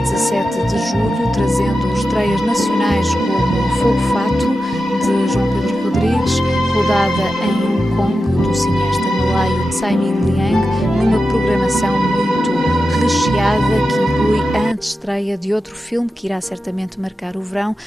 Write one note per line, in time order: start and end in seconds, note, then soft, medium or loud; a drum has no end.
0.00 1.32 D3 medium
0.00 0.13 A#3 medium
0.00 1.32 A#3 medium
0.00 1.32 C4 medium
0.00 0.14 D4 medium
0.00 0.14 A#4 medium
0.00 1.32 A#4 medium
0.00 0.15 C5 medium
0.00 1.32 A#5 medium
0.13 1.12 A#3 medium
0.13 1.12 D4 medium
0.13 1.12 A#4 medium
0.13 1.12 C5 medium
0.13 muted conga soft
0.13 high conga medium
0.45 0.73 E5 medium
0.45 muted fingered electric bass stroke soft
0.63 0.74 A#1 medium
0.75 0.92 F5 medium
0.75 muted conga soft
0.75 high conga medium
0.93 1.05 A1 medium
0.93 1.05 A5 medium
1.06 1.34 A#5 medium
1.06 high conga medium
1.06 low conga medium
1.25 1.35 B1 medium
1.36 2.42 C2 medium
1.36 2.34 G3 medium
1.36 2.34 C4 medium
1.36 6.21 C4 medium
1.36 2.34 D4 medium
1.36 6.21 D4 medium
1.36 8.35 E4 medium
1.36 2.35 E4 medium
1.36 5.85 B4 medium
1.36 6.21 B4 medium
1.36 2.35 B4 medium
1.36 5.86 B5 loud
1.36 muted conga soft
1.67 muted conga soft
1.67 high conga medium
1.97 high conga medium
2.27 muted conga soft
2.27 low conga medium
2.57 3.56 G3 medium
2.57 3.56 C4 medium
2.57 3.56 D4 medium
2.57 3.57 E4 medium
2.57 3.57 A4 medium
2.57 high conga medium
2.89 3.15 E2 medium
2.89 muted conga soft
2.89 high conga soft
3.20 muted conga soft
3.20 high conga medium
3.38 3.49 C2 loud
3.50 3.76 B1 loud
3.50 high conga medium
3.50 low conga medium
3.80 4.07 C2 medium
3.80 4.78 G3 medium
3.80 4.78 C4 medium
3.80 4.79 D4 medium
3.80 4.79 E4 medium
3.80 4.79 B4 medium
3.80 muted conga soft
4.12 muted conga soft
4.12 high conga medium
4.31 4.41 D2 loud
4.42 muted conga soft
4.42 high conga medium
4.72 muted conga soft
4.72 low conga medium
5.01 6.00 G3 medium
5.01 6.00 C4 medium
5.01 6.01 D4 medium
5.01 6.01 E4 medium
5.01 6.01 B4 medium
5.01 muted conga soft
5.01 high conga medium
5.33 5.59 B1 medium
5.33 high conga medium
5.64 high conga medium
5.94 6.21 E1 medium
5.94 6.03 F4 medium
5.94 6.03 F5 medium
5.94 muted conga soft
5.94 high conga medium
5.94 low conga medium
6.04 6.12 G4 medium
6.04 6.12 G5 medium
6.12 6.19 A4 medium
6.12 6.18 A5 medium
6.18 6.25 B4 medium
6.18 6.25 B5 medium
6.24 7.31 F1 loud
6.24 7.22 F3 medium
6.24 8.36 F3 medium
6.24 7.23 A3 medium
6.24 7.23 C4 medium
6.24 7.23 E4 medium
6.24 8.37 G4 medium
6.24 7.23 G4 loud
6.24 8.36 A4 loud
6.24 8.04 C5 loud
6.24 8.04 C6 loud
6.24 muted conga soft
6.55 muted conga soft
6.55 high conga medium
6.86 muted conga soft
6.86 high conga medium
7.16 low conga medium
7.45 8.36 F3 medium
7.45 8.38 A3 medium
7.45 8.37 C4 medium
7.45 8.39 E4 medium
7.45 8.38 G4 loud
7.45 muted conga soft
7.45 high conga medium
7.77 8.04 A1 medium
7.77 high conga soft
8.08 high conga medium
8.26 8.39 F1 medium
8.37 8.65 G1 medium
8.37 9.36 F3 medium
8.37 11.11 F3 medium
8.37 9.37 G3 medium
8.37 11.11 G3 medium
8.37 9.37 C4 medium
8.37 10.51 C4 medium
8.37 9.37 D4 medium
8.37 9.38 G4 medium
8.37 10.18 B4 loud
8.37 10.18 B5 loud
8.37 muted conga soft
8.37 high conga medium
8.37 low conga medium
8.69 8.95 G1 loud
8.69 muted conga soft
8.69 low conga medium
9.00 muted conga soft
9.00 high conga medium
9.18 9.69 E1 medium
9.31 high conga medium
9.61 low conga medium
9.90 10.49 F3 medium
9.90 10.52 G3 medium
9.90 10.52 C4 medium
9.90 10.52 D4 medium
9.90 10.52 G4 medium
9.90 muted conga soft
9.90 high conga medium
10.21 10.48 F1 medium
10.21 muted conga soft
10.21 high conga soft
10.51 10.78 G1 loud
10.51 11.02 F3 medium
10.51 11.02 A3 medium
10.51 11.03 B3 medium
10.51 11.03 E4 medium
10.51 11.03 G4 loud
10.51 10.70 A4 loud
10.51 14.72 B4 medium
10.51 10.70 A5 loud
10.51 muted conga soft
10.51 high conga medium
10.62 10.70 B3 medium
10.62 10.71 B4 medium
10.70 10.77 C4 medium
10.70 10.76 C5 medium
10.78 10.83 D4 medium
10.78 10.84 D5 medium
10.82 11.14 B1 medium
10.82 10.92 E4 medium
10.82 10.92 E5 medium
10.82 muted conga soft
10.82 high conga medium
10.82 low conga medium
10.94 11.02 F4 medium
10.94 11.02 F5 medium
11.01 11.07 G4 medium
11.01 11.08 G5 medium
11.07 11.13 A4 medium
11.07 11.14 A5 medium
11.12 12.19 C2 loud
11.12 14.72 D3 medium
11.12 12.10 E3 medium
11.12 12.11 B3 medium
11.12 12.11 C4 medium
11.12 12.11 D4 medium
11.12 14.72 D4 medium
11.12 14.72 E4 medium
11.12 12.11 G4 loud
11.12 14.72 B4 loud
11.12 14.72 B5 loud
11.12 muted conga soft
11.43 high conga medium
11.75 muted conga soft
11.75 high conga medium
12.05 low conga medium
12.34 13.32 E3 medium
12.34 13.33 B3 medium
12.34 13.33 C4 medium
12.34 13.33 D4 medium
12.34 13.34 E4 medium
12.34 high conga medium
12.66 13.17 E2 medium
12.66 muted conga soft
12.66 high conga soft
12.96 high conga medium
13.26 13.53 C2 loud
13.26 muted conga soft
13.26 high conga medium
13.26 low conga medium
13.56 13.84 C2 medium
13.56 14.55 E3 medium
13.56 14.55 B3 medium
13.56 14.55 C4 medium
13.56 14.55 D4 medium
13.56 14.56 G4 medium
13.88 high conga medium
14.07 14.57 D2 medium
14.19 muted conga soft
14.19 high conga medium
14.48 muted conga soft
14.48 low conga medium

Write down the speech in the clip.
17 de julho, trazendo estreias nacionais como Fogo Fato, de João Pedro Rodrigues, rodada em Hong Kong, do cineasta malaio Tsai Ming Liang, numa programação muito recheada que inclui a antestreia de outro filme que irá certamente marcar o verão.